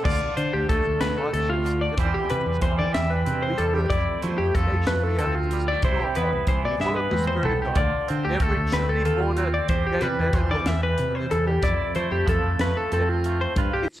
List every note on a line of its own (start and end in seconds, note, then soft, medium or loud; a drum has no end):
0.03 0.19 D2 medium
0.03 1.64 D3 medium
0.03 1.94 F4 medium
0.03 0.36 D5 medium
0.03 kick loud
0.03 crash loud
0.37 0.51 D3 medium
0.37 0.53 C5 medium
0.37 closed hi-hat medium
0.53 0.67 D2 medium
0.53 0.69 G4 medium
0.69 0.83 D2 medium
0.69 1.99 A3 medium
0.69 1.01 A4 medium
0.69 kick medium
0.69 closed hi-hat medium
0.86 0.99 D2 medium
1.01 1.15 D2 medium
1.01 1.32 B2 medium
1.01 1.17 B4 medium
1.01 snare loud
1.01 closed hi-hat medium
1.18 1.32 A4 medium
1.32 1.87 D2 medium
1.32 1.65 C3 medium
1.32 1.50 A4 medium
1.32 closed hi-hat medium
1.50 1.82 F4 medium
1.65 1.98 D3 medium
1.65 closed hi-hat medium
1.81 1.98 D5 medium
1.97 2.11 E2 loud
1.97 3.90 E2 medium
1.97 2.61 E3 medium
1.97 2.28 G3 medium
1.97 3.25 C4 medium
1.97 3.88 G4 medium
1.97 2.14 C5 medium
1.97 kick loud
1.97 closed hi-hat medium
2.14 2.30 G4 medium
2.29 2.44 C3 medium
2.29 2.91 G3 medium
2.29 2.62 B4 medium
2.29 closed hi-hat medium
2.46 2.59 E2 medium
2.61 2.81 E2 loud
2.61 3.94 E3 medium
2.61 2.78 C5 medium
2.61 kick medium
2.61 closed hi-hat medium
2.79 2.92 E3 medium
2.79 2.94 D5 medium
2.93 3.22 E2 medium
2.93 3.57 G3 medium
2.93 3.10 E5 medium
2.93 snare loud
2.93 closed hi-hat medium
3.10 3.42 B4 medium
3.26 3.54 C3 medium
3.26 5.19 C4 medium
3.26 closed hi-hat medium
3.43 3.59 C5 medium
3.58 3.85 E2 medium
3.58 3.91 G3 medium
3.58 3.74 A4 medium
3.58 closed hi-hat medium
3.74 3.90 G4 medium
3.90 4.04 F2 medium
3.90 5.80 F2 medium
3.90 5.84 E4 medium
3.90 4.22 D5 medium
3.90 kick loud
3.90 closed hi-hat medium
4.22 4.37 F3 medium
4.22 4.86 A3 medium
4.22 4.39 C5 medium
4.22 closed hi-hat medium
4.38 4.52 F2 medium
4.38 4.55 G4 medium
4.54 4.68 F2 medium
4.54 5.80 F3 medium
4.54 4.87 A4 medium
4.54 kick medium
4.54 closed hi-hat medium
4.72 4.85 F2 medium
4.87 5.21 F2 loud
4.87 5.51 A3 medium
4.87 5.04 B4 medium
4.87 snare loud
4.87 closed hi-hat medium
5.04 5.17 A4 medium
5.18 5.74 D2 medium
5.18 6.20 C4 medium
5.18 5.35 A4 medium
5.18 closed hi-hat medium
5.35 5.67 F4 medium
5.51 5.68 G3 medium
5.51 closed hi-hat medium
5.68 5.84 A3 soft
5.68 5.84 D5 medium
5.82 5.97 C2 loud
5.82 6.48 C3 medium
5.82 7.75 E4 medium
5.82 6.00 C5 medium
5.82 kick loud
5.82 closed hi-hat medium
6.00 6.16 G4 medium
6.15 6.30 E2 medium
6.15 6.80 B3 medium
6.15 6.48 B4 medium
6.15 closed hi-hat medium
6.33 6.46 C2 medium
6.47 6.66 C2 medium
6.47 7.73 E3 medium
6.47 6.64 C5 medium
6.47 kick medium
6.47 closed hi-hat medium
6.64 6.78 C3 medium
6.64 6.81 D5 medium
6.80 7.06 G2 medium
6.80 7.42 B3 medium
6.80 6.96 E5 medium
6.80 snare medium
6.96 7.27 B4 medium
7.11 7.39 E2 medium
7.11 7.78 C4 medium
7.11 high tom medium
7.27 7.44 C5 medium
7.27 mid tom medium
7.43 7.71 C2 medium
7.43 7.72 B3 medium
7.43 7.61 A4 medium
7.43 mid tom medium
7.62 7.77 G4 medium
7.75 7.89 D2 medium
7.75 9.69 D3 medium
7.75 9.04 F4 medium
7.75 8.09 D5 medium
7.75 kick loud
7.75 closed hi-hat medium
8.08 8.23 D3 medium
8.08 8.72 C4 medium
8.08 8.25 C5 medium
8.08 closed hi-hat medium
8.25 8.39 D2 medium
8.25 8.42 G4 medium
8.40 8.54 D2 medium
8.40 9.73 A3 medium
8.40 8.73 A4 medium
8.40 kick medium
8.40 closed hi-hat medium
8.57 8.70 D2 medium
8.72 9.06 D2 loud
8.72 9.37 C4 medium
8.72 8.89 B4 medium
8.72 snare loud
8.72 closed hi-hat medium
8.89 9.04 A4 medium
9.05 9.59 D#2 medium
9.05 9.65 F4 medium
9.05 9.21 A4 medium
9.05 closed hi-hat medium
9.21 9.53 F4 medium
9.37 12.88 C4 medium
9.37 closed hi-hat medium
9.54 9.69 D5 medium
9.68 11.29 E2 medium
9.68 9.83 E2 medium
9.68 11.59 G4 medium
9.68 9.85 C5 medium
9.68 kick loud
9.68 closed hi-hat medium
9.87 10.02 G4 medium
10.01 10.15 C3 medium
10.01 11.63 G3 medium
10.01 10.34 B4 medium
10.01 closed hi-hat medium
10.19 10.32 E2 medium
10.33 10.53 E2 loud
10.33 11.59 E3 medium
10.33 10.50 C5 medium
10.33 kick medium
10.33 closed hi-hat medium
10.51 10.64 E3 medium
10.51 10.67 D5 medium
10.66 10.93 E2 medium
10.66 10.82 E5 medium
10.66 snare loud
10.66 closed hi-hat medium
10.83 11.15 B4 medium
10.98 11.26 C3 medium
10.98 closed hi-hat medium
11.15 11.31 C5 medium
11.30 11.62 E2 medium
11.30 11.58 E2 medium
11.30 11.47 A4 medium
11.30 closed hi-hat medium
11.47 11.63 G4 medium
11.62 13.52 F2 medium
11.62 11.76 F2 medium
11.62 13.56 E4 medium
11.62 11.95 D5 medium
11.62 kick loud
11.62 closed hi-hat medium
11.95 12.09 F3 medium
11.95 12.59 A3 medium
11.95 12.11 C5 medium
11.95 closed hi-hat medium
12.11 12.24 F2 medium
12.11 12.27 G4 medium
12.26 12.41 F2 medium
12.26 13.51 F3 medium
12.26 12.60 A4 medium
12.26 kick medium
12.26 closed hi-hat medium
12.43 12.57 F2 medium
12.59 12.73 F2 medium
12.59 13.24 A3 medium
12.59 12.76 B4 medium
12.59 snare loud
12.59 closed hi-hat medium
12.77 12.92 A4 medium
12.92 13.45 F2 medium
12.92 13.53 C4 medium
12.92 13.09 A4 medium
12.92 closed hi-hat medium
13.09 13.40 F4 medium
13.24 13.53 A3 medium
13.24 closed hi-hat medium
13.41 13.58 C5 medium
13.56 13.69 G2 loud
13.56 13.88 G2 medium
13.56 13.88 F4 medium
13.56 13.73 B4 medium
13.56 kick loud
13.56 closed hi-hat medium
13.74 13.88 G4 medium